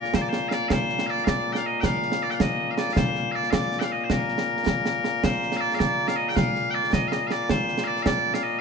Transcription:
Already playing: bagpipes A#2 A#3 A#4
0.04 snare
0.14 bagpipes C5, concert bass drum, snare
0.21 bagpipes D5
0.29 bagpipes C5
0.33 snare
0.48 bagpipes F5, snare
0.53 bagpipes D5
0.68 bagpipes C5 F5, concert bass drum, snare
0.89 snare
0.99 snare
1.06 bagpipes D5 F5
1.18 snare
1.24 bagpipes F5, concert bass drum, snare
1.28 bagpipes D5
1.53 bagpipes F5 G5, snare
1.66 bagpipes D#5
1.80 bagpipes G5, concert bass drum, snare
1.85 bagpipes F5
2.02 snare
2.12 snare
2.23 bagpipes D5
2.30 bagpipes F5 G5, snare
2.40 bagpipes D#5, concert bass drum, snare
2.71 bagpipes D#5 F5
2.78 bagpipes D5, snare
2.93 bagpipes F5, concert bass drum, snare
2.97 bagpipes C5
3.15 snare
3.31 bagpipes D5 F5
3.43 snare
3.50 bagpipes D5 F5, concert bass drum, snare
3.72 snare
3.80 bagpipes F5 G5, snare
3.92 bagpipes D#5
4.04 bagpipes C5
4.10 bagpipes A#4, concert bass drum, snare
4.28 snare
4.38 snare
4.57 snare
4.66 concert bass drum, snare
4.86 snare
5.04 snare
5.24 bagpipes C5, concert bass drum, snare
5.42 snare
5.52 snare
5.57 bagpipes D5 F5
5.71 bagpipes F5, snare
5.79 bagpipes D5, concert bass drum, snare
6.08 bagpipes F5, snare
6.16 bagpipes D#5
6.29 bagpipes G5
6.36 bagpipes F5, concert bass drum, snare
6.55 snare
6.70 bagpipes D5 G5
6.84 snare
6.93 bagpipes D#5, concert bass drum, snare
7.08 bagpipes F5
7.12 bagpipes D#5, snare
7.27 bagpipes F5, snare
7.32 bagpipes D5
7.49 bagpipes C5, concert bass drum, snare
7.68 snare
7.78 snare
7.84 bagpipes D5 F5
7.97 snare
8.03 bagpipes F5, concert bass drum, snare
8.07 bagpipes D5
8.34 bagpipes F5, snare
8.43 bagpipes D#5

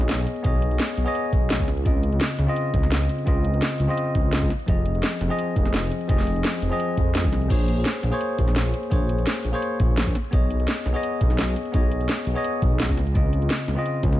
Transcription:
Already playing: detuned saw bass B1, tine electric piano B3 G#4 C#5 D#5
0.01 snare
0.09 snare, closed hi-hat
0.18 detuned saw bass B1, closed hi-hat
0.27 closed hi-hat
0.36 closed hi-hat
0.43 detuned saw bass B1, tine electric piano B3 G#4 C#5 D#5, kick, closed hi-hat
0.62 closed hi-hat
0.71 detuned saw bass B1, closed hi-hat
0.80 snare, closed hi-hat
0.97 detuned saw bass B1, closed hi-hat
1.05 tine electric piano B3 G#4 C#5 D#5
1.15 closed hi-hat
1.33 detuned saw bass B1, kick, closed hi-hat
1.50 snare, closed hi-hat
1.59 detuned saw bass C#2, kick, closed hi-hat
1.68 snare, closed hi-hat
1.77 closed hi-hat
1.84 detuned saw bass C#2, tine electric piano C#3 C4 F4 D#5, kick, closed hi-hat
2.03 closed hi-hat
2.12 detuned saw bass C#2, closed hi-hat
2.21 snare, closed hi-hat
2.38 detuned saw bass C#2, snare, closed hi-hat
2.46 tine electric piano C#3 C4 F4 D#5
2.56 closed hi-hat
2.74 detuned saw bass C#2, kick, closed hi-hat
2.83 snare
2.92 snare, closed hi-hat
3.00 detuned saw bass C#2, closed hi-hat
3.09 closed hi-hat
3.18 closed hi-hat
3.25 detuned saw bass C#2, tine electric piano C#3 C4 F4 D#5, kick, closed hi-hat
3.44 closed hi-hat
3.53 detuned saw bass C#2, closed hi-hat
3.62 snare, closed hi-hat
3.80 detuned saw bass C#2, closed hi-hat
3.87 tine electric piano C#3 C4 F4 D#5
3.97 closed hi-hat
4.15 detuned saw bass C#2, kick, closed hi-hat
4.33 snare, closed hi-hat
4.42 detuned saw bass C#2, kick, closed hi-hat
4.50 snare, closed hi-hat
4.59 closed hi-hat
4.66 detuned saw bass F1, tine electric piano F3 C4 G#4 D#5, kick, closed hi-hat
4.86 closed hi-hat
4.95 detuned saw bass F1, closed hi-hat
5.03 snare, closed hi-hat
5.21 detuned saw bass F1, snare, closed hi-hat
5.28 tine electric piano F3 C4 G#4 D#5
5.39 closed hi-hat
5.56 detuned saw bass F1, kick, closed hi-hat
5.65 snare
5.74 snare, closed hi-hat
5.83 detuned saw bass F1, closed hi-hat
5.92 closed hi-hat
6.01 closed hi-hat
6.07 detuned saw bass F1, tine electric piano F3 C4 G#4 D#5, kick, closed hi-hat
6.18 snare
6.27 closed hi-hat
6.36 detuned saw bass F1, closed hi-hat
6.44 snare, closed hi-hat
6.62 detuned saw bass F1, closed hi-hat
6.69 tine electric piano F3 C4 G#4 D#5
6.80 closed hi-hat
6.97 detuned saw bass F2, kick, closed hi-hat
7.15 snare, closed hi-hat
7.24 detuned saw bass C2, kick, closed hi-hat
7.33 snare, closed hi-hat
7.42 closed hi-hat
7.48 detuned saw bass A#1, tine electric piano A#3 G#4 C5 C#5, kick, closed hi-hat, crash
7.68 closed hi-hat
7.77 detuned saw bass A#1, closed hi-hat
7.85 snare, closed hi-hat
8.03 detuned saw bass A#1, snare, closed hi-hat
8.11 tine electric piano A#3 G#4 C5 C#5
8.21 closed hi-hat
8.38 detuned saw bass A#1, kick, closed hi-hat
8.48 snare
8.56 snare, closed hi-hat
8.65 detuned saw bass A#1, closed hi-hat
8.74 closed hi-hat
8.83 closed hi-hat
8.90 detuned saw bass A#1, tine electric piano A#3 G#4 C5 C#5, kick, closed hi-hat
9.09 closed hi-hat
9.18 detuned saw bass A#1, closed hi-hat
9.27 snare, closed hi-hat
9.44 detuned saw bass A#1, closed hi-hat
9.52 tine electric piano A#3 G#4 C5 C#5
9.62 closed hi-hat
9.80 detuned saw bass A#1, kick, closed hi-hat
9.97 snare, closed hi-hat
10.07 detuned saw bass A#1, kick, closed hi-hat
10.15 snare, closed hi-hat
10.24 closed hi-hat
10.31 detuned saw bass B1, tine electric piano B3 G#4 C#5 D#5, kick, closed hi-hat
10.50 closed hi-hat
10.59 detuned saw bass B1, closed hi-hat
10.68 snare, closed hi-hat
10.86 detuned saw bass B1, snare, closed hi-hat
10.93 tine electric piano B3 G#4 C#5 D#5
11.03 closed hi-hat
11.21 detuned saw bass B1, kick, closed hi-hat
11.30 snare
11.39 snare, closed hi-hat
11.48 detuned saw bass B1, closed hi-hat
11.56 closed hi-hat
11.65 closed hi-hat
11.72 detuned saw bass B1, tine electric piano B3 G#4 C#5 D#5, kick, closed hi-hat
11.91 closed hi-hat
12.01 detuned saw bass B1, closed hi-hat
12.09 snare, closed hi-hat
12.27 detuned saw bass B1, closed hi-hat
12.34 tine electric piano B3 G#4 C#5 D#5
12.44 closed hi-hat
12.62 detuned saw bass B1, kick, closed hi-hat
12.80 snare, closed hi-hat
12.89 detuned saw bass C#2, kick, closed hi-hat
12.97 snare, closed hi-hat
13.07 closed hi-hat
13.13 detuned saw bass C#2, tine electric piano C#3 C4 F4 D#5, kick, closed hi-hat
13.33 closed hi-hat
13.42 detuned saw bass C#2, closed hi-hat
13.50 snare, closed hi-hat
13.68 detuned saw bass C#2, snare, closed hi-hat
13.76 tine electric piano C#3 C4 F4 D#5
13.86 closed hi-hat
14.03 detuned saw bass C#2, kick, closed hi-hat
14.12 snare

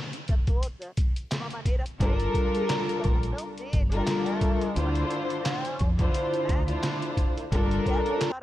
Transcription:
0.13 closed hi-hat
0.28 kick, closed hi-hat
0.47 kick, closed hi-hat
0.63 closed hi-hat
0.82 closed hi-hat
0.97 kick, closed hi-hat
1.16 closed hi-hat
1.31 snare, clap, closed hi-hat
1.50 closed hi-hat
1.65 kick, closed hi-hat
1.86 closed hi-hat
1.99 fingered electric bass G1, string section G3 D4 F4 A4 A#4, kick, closed hi-hat
2.20 closed hi-hat
2.34 kick, closed hi-hat
2.55 closed hi-hat
2.69 snare, clap, closed hi-hat
2.89 closed hi-hat
3.04 fingered electric bass A#1, kick, closed hi-hat
3.23 closed hi-hat
3.38 closed hi-hat
3.58 closed hi-hat
3.73 fingered electric bass G1, kick, closed hi-hat
3.91 string section G3 D4 F4 A4 A#4, closed hi-hat
4.07 snare, clap, closed hi-hat
4.26 closed hi-hat
4.41 kick, closed hi-hat
4.61 closed hi-hat
4.74 fingered electric bass D2, string section D3 D4 E4 F4 C5, closed hi-hat
4.95 closed hi-hat
5.11 closed hi-hat
5.30 closed hi-hat
5.45 snare, clap, closed hi-hat
5.65 closed hi-hat
5.79 fingered electric bass F2, kick, closed hi-hat
5.98 string section D3 D4 E4 F4 C5, kick, closed hi-hat
6.14 closed hi-hat
6.34 closed hi-hat
6.49 fingered electric bass D2, kick, closed hi-hat
6.66 string section D3 D4 E4 F4 C5, closed hi-hat
6.83 snare, clap, closed hi-hat
7.02 closed hi-hat
7.17 kick, closed hi-hat
7.38 closed hi-hat
7.50 fingered electric bass G1, string section G3 D4 F4 A4 A#4, kick, closed hi-hat
7.71 closed hi-hat
7.86 kick, closed hi-hat
8.06 closed hi-hat
8.21 snare, clap, closed hi-hat

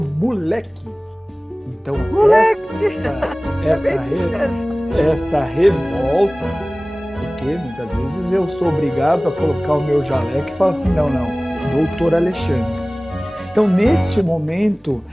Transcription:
1.95 double bass section F#1, cello section F#2, french horn section F#4, viola section A#4, violin section C#5, taiko
2.70 cello section F#2, french horn section D#4, viola section A#4
2.95 cello section F#2, viola section A#4
3.08 taiko
3.44 double bass section F#1, cello section F#2, french horn section C#4, viola section A#4
4.18 cello section F#2, french horn section A#3, viola section A#4
4.43 cello section F#2, viola section A#4
4.93 double bass section E1, cello section E2, french horn section E4, viola section B4, violin section E5 G#5, taiko
5.67 cello section E2, french horn section C#4, viola section B4
5.92 cello section E2, viola section B4
6.04 taiko
6.19 french horn section B3
6.42 double bass section E1, cello section E2, french horn section G#3, viola section B4
7.16 cello section E2, viola section B4, violin section E5
7.41 cello section E2, viola section B4, violin section F#5
7.67 violin section G#5
7.90 double bass section F#1, cello section F#2, french horn section A#3, viola section A#4, violin section C#5 F#5, taiko
8.41 french horn section F#4
8.64 cello section F#2, viola section A#4, french horn section A#4
8.88 cello section F#2, viola section A#4
9.13 french horn section G#4
9.36 double bass section F#1, cello section F#2, french horn section F#4, viola section A#4
9.86 french horn section E4
10.09 cello section F#2, french horn section D#4, viola section A#4
10.36 cello section F#2, viola section A#4
10.60 french horn section C#4
10.84 double bass section E1, cello section E2, french horn section B3, viola section G#4, violin section E5 G#5, taiko
11.57 cello section E2, french horn section G#3, viola section G#4
11.85 cello section E2, viola section G#4
11.97 taiko
12.33 double bass section F#1, cello section F#2, french horn section A#3, viola section A#4, violin section C#5 F#5
13.12 cello section F#2, viola section D#5
13.38 cello section F#2, viola section C#5
13.62 viola section E5
13.86 double bass section F#1, tuba F#1, cello section F#2, viola section F#3 A#3, french horn section C#4, violin section C#4 A#4 F#5, taiko
14.10 french horn section D#4

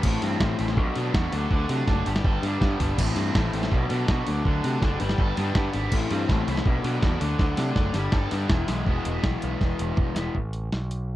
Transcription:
Already playing: overdriven electric guitar A4
0.03 picked electric bass A1, overdriven electric guitar A2 E3 A3 C4 E4, transistor combo organ A4 C5 B5, kick, crash
0.22 picked electric bass G2, overdriven electric guitar C4, open hi-hat
0.40 picked electric bass A1, overdriven electric guitar A2 E3 A3 C4 E4, kick, snare
0.59 picked electric bass A1, overdriven electric guitar E4, open hi-hat
0.68 snare
0.77 picked electric bass B1, overdriven electric guitar B2 F#3 B3 D4, transistor combo organ D5, kick
0.95 picked electric bass B2, overdriven electric guitar F#3 B3 D4, open hi-hat
1.14 picked electric bass E2, overdriven electric guitar B2 F#3 B3 D4 F#4, kick, snare
1.32 picked electric bass D2, overdriven electric guitar F#3 A3 D4, transistor combo organ F#4 A5, open hi-hat
1.36 overdriven electric guitar D3
1.51 picked electric bass D2, overdriven electric guitar D3 F#3 A3, kick
1.55 overdriven electric guitar D4
1.69 picked electric bass C3, overdriven electric guitar D4, open hi-hat
1.87 picked electric bass F#1, overdriven electric guitar D3 F#3 A3 D4, kick, snare
2.06 picked electric bass G1, overdriven electric guitar G2 D3 G3 B3 D4, transistor combo organ G4 B4, open hi-hat
2.16 snare
2.24 picked electric bass G1, overdriven electric guitar A4, kick
2.43 picked electric bass G2, overdriven electric guitar G3 B3 D4, open hi-hat
2.61 picked electric bass G2, overdriven electric guitar D3 G3 B3 D4, kick, snare
2.79 picked electric bass G1, overdriven electric guitar G3 B3 D4, floor tom, open hi-hat
2.97 picked electric bass A1, overdriven electric guitar A2 E3 A3 C4 E4, transistor combo organ A4 C5 B5, kick, splash, crash
3.16 picked electric bass G2, overdriven electric guitar C4, open hi-hat
3.35 picked electric bass A1, overdriven electric guitar A2 E3 A3 C4 E4, kick, snare
3.53 picked electric bass A1, overdriven electric guitar E4, open hi-hat
3.63 snare
3.71 picked electric bass B1, overdriven electric guitar B2 F#3 B3 D4, transistor combo organ D5 B5, kick
3.89 picked electric bass B2, overdriven electric guitar F#3 B3 D4, open hi-hat
4.08 overdriven electric guitar B2 F#3 B3 D4 F#4, picked electric bass B2, kick, snare
4.26 picked electric bass D2, overdriven electric guitar D3 F#3 A3 D4, transistor combo organ F#4 D5 A5, open hi-hat
4.44 picked electric bass D2, overdriven electric guitar D3 F#3 A3 D4, kick
4.64 picked electric bass C3, overdriven electric guitar D4, open hi-hat
4.81 picked electric bass F#1, overdriven electric guitar D3 F#3 A3 D4, kick, snare
5.00 picked electric bass G1, overdriven electric guitar G2 D3 G3 B3 D4, transistor combo organ G4 B4, open hi-hat
5.09 snare
5.18 picked electric bass G1, overdriven electric guitar A4, kick
5.37 picked electric bass G2, overdriven electric guitar G3 B3 D4, snare, open hi-hat
5.55 picked electric bass G2, overdriven electric guitar D3 G3 B3 D4, kick, snare
5.73 picked electric bass G#1, overdriven electric guitar G3 B3 D4, open hi-hat
5.91 picked electric bass A1, overdriven electric guitar A2 E3 A3 C4 E4, transistor combo organ A4 C5 B5, kick, crash
6.11 picked electric bass G2, overdriven electric guitar C4, open hi-hat
6.28 picked electric bass A1, overdriven electric guitar A2 E3 A3 C4 E4, kick, snare
6.47 picked electric bass C2, overdriven electric guitar E4, open hi-hat
6.57 snare
6.65 picked electric bass B1, overdriven electric guitar B2 F#3 B3 D4, transistor combo organ D5 B5, kick
6.84 picked electric bass B2, overdriven electric guitar F#3 B3 D4, open hi-hat
7.01 picked electric bass E2, overdriven electric guitar B2 F#3 B3 D4 F#4, kick, snare
7.21 picked electric bass D2, overdriven electric guitar D3 F#3 A3 D4, transistor combo organ F#4 A5, open hi-hat
7.39 picked electric bass D2, overdriven electric guitar D3 F#3 A3 D4, kick, snare
7.57 picked electric bass C3, overdriven electric guitar D4, snare, open hi-hat
7.75 picked electric bass F#1, overdriven electric guitar D3 F#3 A3 D4, kick, snare
7.93 picked electric bass G1, overdriven electric guitar G2 D3 G3 B3 D4, transistor combo organ G4 B4, snare, open hi-hat
8.12 picked electric bass G1, overdriven electric guitar A4, kick, snare
8.31 picked electric bass G2, overdriven electric guitar G3 B3 D4, snare, open hi-hat
8.49 picked electric bass E1, overdriven electric guitar E2 E3 G#3 B3 E4, transistor combo organ E4 G#5, kick, snare
8.67 picked electric bass B1, overdriven electric guitar G#3 B3 E4, snare, open hi-hat
8.86 picked electric bass E1, overdriven electric guitar E2 B2 E3 G#3 B3 E4 G#4, kick
9.05 picked electric bass E1, closed hi-hat
9.23 picked electric bass B1, kick, snare
9.42 picked electric bass B1, closed hi-hat
9.61 picked electric bass E1, kick, snare
9.79 picked electric bass E1, closed hi-hat
9.97 picked electric bass E1, kick, mid tom
10.15 picked electric bass E1, overdriven electric guitar E3 G#3 B3 E4, snare, closed hi-hat
10.35 picked electric bass A1, kick
10.53 closed hi-hat
10.72 picked electric bass B1, snare
10.91 closed hi-hat

